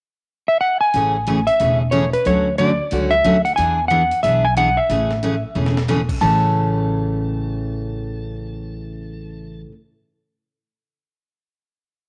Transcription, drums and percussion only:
0, 0, Header, 1, 2, 480
1, 0, Start_track
1, 0, Key_signature, 3, "major"
1, 0, Tempo, 329308
1, 1369, Time_signature, 4, 2, 24, 8
1, 17612, End_track
2, 0, Start_track
2, 0, Title_t, "Drums"
2, 1367, Note_on_c, 9, 46, 42
2, 1513, Note_off_c, 9, 46, 0
2, 1847, Note_on_c, 9, 42, 48
2, 1992, Note_off_c, 9, 42, 0
2, 2147, Note_on_c, 9, 46, 40
2, 2293, Note_off_c, 9, 46, 0
2, 2328, Note_on_c, 9, 46, 47
2, 2474, Note_off_c, 9, 46, 0
2, 2798, Note_on_c, 9, 42, 54
2, 2944, Note_off_c, 9, 42, 0
2, 3111, Note_on_c, 9, 46, 38
2, 3257, Note_off_c, 9, 46, 0
2, 3283, Note_on_c, 9, 46, 40
2, 3429, Note_off_c, 9, 46, 0
2, 3763, Note_on_c, 9, 42, 46
2, 3909, Note_off_c, 9, 42, 0
2, 4241, Note_on_c, 9, 46, 43
2, 4387, Note_off_c, 9, 46, 0
2, 4730, Note_on_c, 9, 42, 55
2, 4875, Note_off_c, 9, 42, 0
2, 5036, Note_on_c, 9, 46, 37
2, 5182, Note_off_c, 9, 46, 0
2, 5212, Note_on_c, 9, 46, 43
2, 5357, Note_off_c, 9, 46, 0
2, 5691, Note_on_c, 9, 42, 48
2, 5837, Note_off_c, 9, 42, 0
2, 5997, Note_on_c, 9, 46, 41
2, 6143, Note_off_c, 9, 46, 0
2, 6179, Note_on_c, 9, 46, 45
2, 6325, Note_off_c, 9, 46, 0
2, 6657, Note_on_c, 9, 42, 56
2, 6802, Note_off_c, 9, 42, 0
2, 7138, Note_on_c, 9, 46, 39
2, 7284, Note_off_c, 9, 46, 0
2, 7443, Note_on_c, 9, 38, 45
2, 7589, Note_off_c, 9, 38, 0
2, 7621, Note_on_c, 9, 42, 53
2, 7767, Note_off_c, 9, 42, 0
2, 8255, Note_on_c, 9, 38, 57
2, 8401, Note_off_c, 9, 38, 0
2, 8415, Note_on_c, 9, 38, 80
2, 8561, Note_off_c, 9, 38, 0
2, 8584, Note_on_c, 9, 38, 60
2, 8729, Note_off_c, 9, 38, 0
2, 8875, Note_on_c, 9, 36, 70
2, 8880, Note_on_c, 9, 49, 69
2, 9021, Note_off_c, 9, 36, 0
2, 9026, Note_off_c, 9, 49, 0
2, 17612, End_track
0, 0, End_of_file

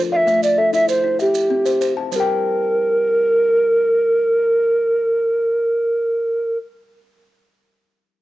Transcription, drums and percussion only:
0, 0, Header, 1, 2, 480
1, 0, Start_track
1, 0, Tempo, 308325
1, 428, Time_signature, 12, 3, 24, 8
1, 12786, End_track
2, 0, Start_track
2, 0, Title_t, "Drums"
2, 429, Note_on_c, 9, 70, 50
2, 584, Note_off_c, 9, 70, 0
2, 671, Note_on_c, 9, 70, 65
2, 827, Note_off_c, 9, 70, 0
2, 1143, Note_on_c, 9, 70, 50
2, 1299, Note_off_c, 9, 70, 0
2, 1380, Note_on_c, 9, 70, 75
2, 1536, Note_off_c, 9, 70, 0
2, 1859, Note_on_c, 9, 70, 57
2, 2015, Note_off_c, 9, 70, 0
2, 2095, Note_on_c, 9, 70, 74
2, 2251, Note_off_c, 9, 70, 0
2, 2579, Note_on_c, 9, 70, 59
2, 2735, Note_off_c, 9, 70, 0
2, 2824, Note_on_c, 9, 70, 74
2, 2980, Note_off_c, 9, 70, 0
2, 3306, Note_on_c, 9, 70, 79
2, 3461, Note_off_c, 9, 70, 0
2, 12786, End_track
0, 0, End_of_file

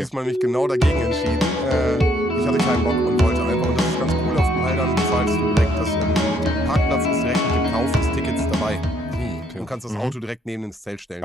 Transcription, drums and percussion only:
0, 0, Header, 1, 2, 480
1, 0, Start_track
1, 0, Tempo, 594059
1, 660, Time_signature, 4, 2, 24, 8
1, 8786, End_track
2, 0, Start_track
2, 0, Title_t, "Drums"
2, 660, Note_on_c, 9, 43, 94
2, 661, Note_on_c, 9, 36, 95
2, 741, Note_off_c, 9, 36, 0
2, 741, Note_off_c, 9, 43, 0
2, 1021, Note_on_c, 9, 43, 53
2, 1102, Note_off_c, 9, 43, 0
2, 1140, Note_on_c, 9, 38, 104
2, 1221, Note_off_c, 9, 38, 0
2, 1384, Note_on_c, 9, 43, 56
2, 1464, Note_off_c, 9, 43, 0
2, 1620, Note_on_c, 9, 36, 74
2, 1701, Note_off_c, 9, 36, 0
2, 2097, Note_on_c, 9, 38, 95
2, 2178, Note_off_c, 9, 38, 0
2, 2219, Note_on_c, 9, 43, 52
2, 2300, Note_off_c, 9, 43, 0
2, 2579, Note_on_c, 9, 36, 87
2, 2580, Note_on_c, 9, 43, 94
2, 2660, Note_off_c, 9, 36, 0
2, 2661, Note_off_c, 9, 43, 0
2, 2940, Note_on_c, 9, 43, 56
2, 3021, Note_off_c, 9, 43, 0
2, 3059, Note_on_c, 9, 38, 108
2, 3140, Note_off_c, 9, 38, 0
2, 3300, Note_on_c, 9, 43, 56
2, 3381, Note_off_c, 9, 43, 0
2, 3539, Note_on_c, 9, 36, 75
2, 3620, Note_off_c, 9, 36, 0
2, 4018, Note_on_c, 9, 38, 101
2, 4099, Note_off_c, 9, 38, 0
2, 4138, Note_on_c, 9, 43, 49
2, 4218, Note_off_c, 9, 43, 0
2, 4499, Note_on_c, 9, 43, 97
2, 4500, Note_on_c, 9, 36, 92
2, 4579, Note_off_c, 9, 43, 0
2, 4580, Note_off_c, 9, 36, 0
2, 4860, Note_on_c, 9, 43, 53
2, 4941, Note_off_c, 9, 43, 0
2, 4978, Note_on_c, 9, 38, 111
2, 5058, Note_off_c, 9, 38, 0
2, 5219, Note_on_c, 9, 43, 57
2, 5300, Note_off_c, 9, 43, 0
2, 5458, Note_on_c, 9, 36, 75
2, 5539, Note_off_c, 9, 36, 0
2, 5938, Note_on_c, 9, 38, 96
2, 6019, Note_off_c, 9, 38, 0
2, 6057, Note_on_c, 9, 43, 51
2, 6138, Note_off_c, 9, 43, 0
2, 6414, Note_on_c, 9, 43, 96
2, 6418, Note_on_c, 9, 36, 89
2, 6495, Note_off_c, 9, 43, 0
2, 6499, Note_off_c, 9, 36, 0
2, 6780, Note_on_c, 9, 43, 55
2, 6861, Note_off_c, 9, 43, 0
2, 6897, Note_on_c, 9, 38, 110
2, 6977, Note_off_c, 9, 38, 0
2, 7138, Note_on_c, 9, 43, 58
2, 7141, Note_on_c, 9, 36, 71
2, 7219, Note_off_c, 9, 43, 0
2, 7222, Note_off_c, 9, 36, 0
2, 7378, Note_on_c, 9, 36, 71
2, 7459, Note_off_c, 9, 36, 0
2, 7854, Note_on_c, 9, 38, 98
2, 7935, Note_off_c, 9, 38, 0
2, 7978, Note_on_c, 9, 43, 54
2, 8059, Note_off_c, 9, 43, 0
2, 8101, Note_on_c, 9, 36, 83
2, 8182, Note_off_c, 9, 36, 0
2, 8786, End_track
0, 0, End_of_file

